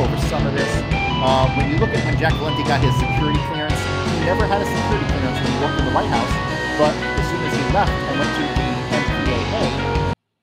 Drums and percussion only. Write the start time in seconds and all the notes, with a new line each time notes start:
0.05 kick
0.22 kick, crash
0.40 kick
0.58 snare, crash
0.74 kick
0.91 kick, crash
1.27 snare, crash
1.43 kick
1.60 kick, crash
1.78 kick
1.94 snare, crash
2.13 kick
2.30 kick, crash
2.65 snare, crash
2.82 kick
2.99 kick, crash
3.17 kick
3.34 kick, crash
3.70 kick, crash
4.05 snare, open hi-hat
4.40 kick, open hi-hat
4.74 snare, open hi-hat
4.92 kick
5.09 kick, open hi-hat
5.43 snare, open hi-hat
5.79 kick, open hi-hat
6.13 snare, open hi-hat
6.31 kick
6.48 open hi-hat
6.82 snare, open hi-hat
7.17 kick, open hi-hat
7.52 snare, open hi-hat
7.70 kick
7.87 kick, open hi-hat
8.21 snare, open hi-hat
8.56 kick, open hi-hat
8.91 snare, open hi-hat
9.08 kick
9.26 kick, crash
9.60 snare, open hi-hat
9.95 kick, open hi-hat